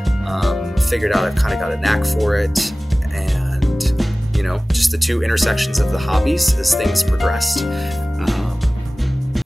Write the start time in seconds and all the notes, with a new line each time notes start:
Already playing: G2 F3 G3 C4 A#4 F5
0.05 kick, closed hi-hat, high conga, low conga, shaker
0.29 high conga, shaker
0.41 F2 F3 G3 C4 F4 D5, kick, closed hi-hat, shaker
0.64 shaker
0.77 D#2, kick, closed hi-hat, shaker
0.99 closed hi-hat, high conga, shaker
1.13 C#2 G4 D#5, snare, closed hi-hat, shaker
1.36 kick, high conga, shaker
1.47 D2 A#4 F5, closed hi-hat, low conga, shaker
1.71 shaker
1.84 D3 G3 C4, closed hi-hat, shaker
2.07 shaker
2.19 closed hi-hat, high conga, shaker
2.43 shaker
2.56 D2, snare, closed hi-hat, shaker
2.78 closed hi-hat, shaker
2.90 kick, closed hi-hat, high conga, low conga, shaker
3.15 high conga, shaker
3.27 C2, kick, closed hi-hat, shaker
3.50 shaker
3.62 A#1 D3 G3 C4, kick, closed hi-hat, shaker
3.85 kick, high conga, shaker
3.99 A1, snare, closed hi-hat, shaker
4.22 high conga, shaker
4.34 kick, closed hi-hat, low conga, shaker
4.57 shaker
4.69 D#2, kick, closed hi-hat, shaker
4.93 shaker
5.05 closed hi-hat, high conga, shaker
5.29 shaker
5.41 C2 G4 D#5, snare, closed hi-hat, shaker
5.64 shaker
5.76 F3 G3 C4, kick, open hi-hat, high conga, low conga, shaker
6.00 high conga, shaker
6.12 D2 D#4 C5, kick, closed hi-hat, shaker
6.36 shaker
6.48 D#2, kick, closed hi-hat, shaker
6.70 F4 D5, closed hi-hat, high conga, shaker
6.84 F2 G4 D#5, snare, closed hi-hat, shaker
7.07 kick, high conga, shaker
7.19 D2 A#4 F5, closed hi-hat, low conga, shaker
7.42 shaker
7.55 D3 G3 C4, closed hi-hat, shaker
7.78 shaker
7.91 closed hi-hat, high conga, shaker
8.14 shaker
8.27 A#1, snare, closed hi-hat, shaker
8.50 shaker
8.61 kick, closed hi-hat, high conga, low conga, shaker
8.85 high conga, shaker
8.98 C2, snare, shaker
9.21 shaker
9.34 A#1, snare, shaker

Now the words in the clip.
Um, figured out I've kind of got a knack for it, and you know, just the two intersections of the hobbies as things progressed. Mhm. Um,